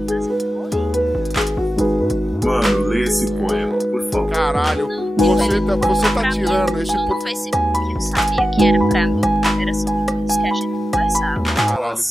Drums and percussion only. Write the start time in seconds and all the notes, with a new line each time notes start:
0.08 closed hi-hat
0.40 closed hi-hat
0.72 closed hi-hat
0.94 closed hi-hat
1.25 closed hi-hat
1.31 closed hi-hat
1.36 clap, closed hi-hat
1.41 closed hi-hat
1.47 closed hi-hat
1.78 closed hi-hat
2.10 closed hi-hat
2.42 closed hi-hat
2.64 clap, closed hi-hat
3.06 closed hi-hat
3.27 closed hi-hat
3.49 closed hi-hat
3.80 closed hi-hat
4.12 closed hi-hat
4.34 closed hi-hat
4.66 clap, closed hi-hat
5.19 closed hi-hat, crash
5.50 closed hi-hat
5.82 cross-stick, closed hi-hat
6.04 clap, closed hi-hat
6.47 closed hi-hat
6.67 cross-stick, closed hi-hat
6.89 closed hi-hat
7.21 closed hi-hat
7.53 cross-stick, closed hi-hat
7.75 closed hi-hat
8.06 closed hi-hat
8.11 closed hi-hat
8.17 clap, closed hi-hat
8.22 closed hi-hat
8.28 closed hi-hat
8.38 cross-stick
8.59 closed hi-hat
8.91 closed hi-hat
9.23 cross-stick, closed hi-hat
9.44 clap, closed hi-hat
9.87 closed hi-hat
10.08 cross-stick, closed hi-hat
10.30 closed hi-hat
10.61 closed hi-hat
10.93 cross-stick, closed hi-hat
11.15 closed hi-hat
11.47 clap, closed hi-hat
11.57 clap, closed hi-hat
11.68 closed hi-hat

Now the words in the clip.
morrer. Mano, lê esse poema, por favor. Caralho. Não, tipo, Você ele tá, você tá pra mim tirando esse. no Pro... Facebook, eu sabia que era pra mim. Era sobre coisas que a gente conversava. Caralho,